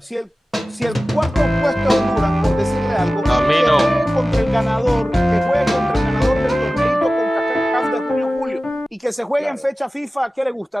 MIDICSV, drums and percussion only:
0, 0, Header, 1, 2, 480
1, 0, Start_track
1, 0, Key_signature, 0, "minor"
1, 0, Tempo, 540541
1, 1205, Time_signature, 7, 3, 24, 8
1, 7871, End_track
2, 0, Start_track
2, 0, Title_t, "Drums"
2, 475, Note_on_c, 9, 38, 64
2, 564, Note_off_c, 9, 38, 0
2, 727, Note_on_c, 9, 48, 67
2, 815, Note_off_c, 9, 48, 0
2, 843, Note_on_c, 9, 47, 77
2, 932, Note_off_c, 9, 47, 0
2, 966, Note_on_c, 9, 47, 75
2, 1055, Note_off_c, 9, 47, 0
2, 1085, Note_on_c, 9, 43, 93
2, 1174, Note_off_c, 9, 43, 0
2, 1206, Note_on_c, 9, 36, 98
2, 1206, Note_on_c, 9, 42, 68
2, 1295, Note_off_c, 9, 36, 0
2, 1295, Note_off_c, 9, 42, 0
2, 1449, Note_on_c, 9, 42, 47
2, 1538, Note_off_c, 9, 42, 0
2, 1685, Note_on_c, 9, 38, 88
2, 1685, Note_on_c, 9, 42, 70
2, 1774, Note_off_c, 9, 38, 0
2, 1774, Note_off_c, 9, 42, 0
2, 1927, Note_on_c, 9, 42, 56
2, 1929, Note_on_c, 9, 36, 59
2, 2016, Note_off_c, 9, 42, 0
2, 2017, Note_off_c, 9, 36, 0
2, 2167, Note_on_c, 9, 42, 77
2, 2168, Note_on_c, 9, 36, 91
2, 2256, Note_off_c, 9, 42, 0
2, 2257, Note_off_c, 9, 36, 0
2, 2411, Note_on_c, 9, 42, 52
2, 2500, Note_off_c, 9, 42, 0
2, 2651, Note_on_c, 9, 42, 54
2, 2740, Note_off_c, 9, 42, 0
2, 2891, Note_on_c, 9, 36, 91
2, 2894, Note_on_c, 9, 42, 71
2, 2980, Note_off_c, 9, 36, 0
2, 2983, Note_off_c, 9, 42, 0
2, 3127, Note_on_c, 9, 42, 51
2, 3215, Note_off_c, 9, 42, 0
2, 3365, Note_on_c, 9, 38, 84
2, 3365, Note_on_c, 9, 42, 66
2, 3453, Note_off_c, 9, 38, 0
2, 3453, Note_off_c, 9, 42, 0
2, 3612, Note_on_c, 9, 42, 56
2, 3701, Note_off_c, 9, 42, 0
2, 3845, Note_on_c, 9, 38, 33
2, 3845, Note_on_c, 9, 42, 72
2, 3847, Note_on_c, 9, 36, 91
2, 3934, Note_off_c, 9, 38, 0
2, 3934, Note_off_c, 9, 42, 0
2, 3936, Note_off_c, 9, 36, 0
2, 4090, Note_on_c, 9, 42, 51
2, 4178, Note_off_c, 9, 42, 0
2, 4327, Note_on_c, 9, 36, 64
2, 4331, Note_on_c, 9, 42, 55
2, 4416, Note_off_c, 9, 36, 0
2, 4420, Note_off_c, 9, 42, 0
2, 4565, Note_on_c, 9, 36, 91
2, 4567, Note_on_c, 9, 42, 68
2, 4654, Note_off_c, 9, 36, 0
2, 4656, Note_off_c, 9, 42, 0
2, 4804, Note_on_c, 9, 42, 49
2, 4893, Note_off_c, 9, 42, 0
2, 5035, Note_on_c, 9, 38, 98
2, 5035, Note_on_c, 9, 42, 64
2, 5124, Note_off_c, 9, 38, 0
2, 5124, Note_off_c, 9, 42, 0
2, 5282, Note_on_c, 9, 36, 71
2, 5283, Note_on_c, 9, 38, 27
2, 5283, Note_on_c, 9, 42, 52
2, 5371, Note_off_c, 9, 36, 0
2, 5372, Note_off_c, 9, 38, 0
2, 5372, Note_off_c, 9, 42, 0
2, 5520, Note_on_c, 9, 38, 34
2, 5520, Note_on_c, 9, 42, 77
2, 5521, Note_on_c, 9, 36, 101
2, 5609, Note_off_c, 9, 38, 0
2, 5609, Note_off_c, 9, 42, 0
2, 5610, Note_off_c, 9, 36, 0
2, 5760, Note_on_c, 9, 38, 30
2, 5760, Note_on_c, 9, 42, 53
2, 5849, Note_off_c, 9, 38, 0
2, 5849, Note_off_c, 9, 42, 0
2, 6004, Note_on_c, 9, 42, 55
2, 6093, Note_off_c, 9, 42, 0
2, 7871, End_track
0, 0, End_of_file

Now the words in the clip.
Si el, si el cuarto puesto es Honduras, por decirle algo, A mí que no. juegue contra el ganador, que juegue contra el ganador del torneito con CACAF de junio-julio y que se juegue en fecha FIFA, ¿qué le gusta?